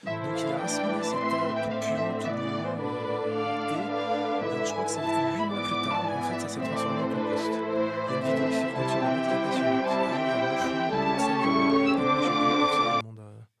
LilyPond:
<<
  \new Staff \with { instrumentName = "Violin section" } { \time 4/4 \key a \minor \tempo 4 = 111 e''8 f''8 g''8. a''16 c'''8. g''16 f''8 e''8 | e''16 d''8 c''16 b'4 d''8. e''16 f''4 | e''8 gis''8 a''8. b''16 d'''8. a''16 gis''8 e''8 | e''16 d''8 c''16 b'4 c''8. d''16 e''4 |
\key c \major a''8 g''4. a''8 g''4. | a''4 cis'''8. e'''16 d'''2 | }
  \new Staff \with { instrumentName = "Violin section" } { \time 4/4 \key a \minor << { c''4 d''4 e''4 e''4 | d''2 f''4 d''4 | b'4 e''4 d''2 | c''2. a'4 |
\key c \major c''8 e''8 c''8 e''8 c''8 e''8 c''8 e''8 | a'8 cis''8 a'8 cis''8 c''8 d''8 c''8 d''8 | } \\ { a'4 b'2 c''4 | d''4 d''4 a'4 b'4 | b'1 | a'2 c''4 c''4 |
e'8 g'8 e'8 g'8 e'8 g'8 e'8 g'8 | a'8 g'8 a'8 g'8 a'8 f'8 a'8 f'8 | } >> }
  \new Staff \with { instrumentName = "Viola section" } { \time 4/4 \key a \minor << { e'4 d'4 c'2 | b4 d'2 d'4 | e'4 e'4 b4 b4 | c'4 d'8 e'4. c'4 |
\key c \major e'8 c'8 e'8 c'8 e'8 c'8 e'8 c'8 | e'8 cis'8 e'8 cis'8 d'8 c'8 d'8 c'8 | } \\ { e2. d4 | e4 d8 d2~ d8~ | d4 e4 e2 | e2 e4 e4 |
g8 e8 g8 e8 g8 e8 g8 e8 | g8 a8 g8 a8 c'8 a8 c'8 a8 | } >> }
  \new Staff \with { instrumentName = "Cello section" } { \clef bass \time 4/4 \key a \minor a,1~ | a,1 | gis,1 | a,1 |
\key c \major c1 | cis2 d2 | }
  \new Staff \with { instrumentName = "Double bass section" } { \clef bass \time 4/4 \key a \minor a,,4 r2. | r1 | gis,,4 r2. | a,,4 r2. |
\key c \major c,4 r2. | cis,4 r4 d,4 r4 | }
>>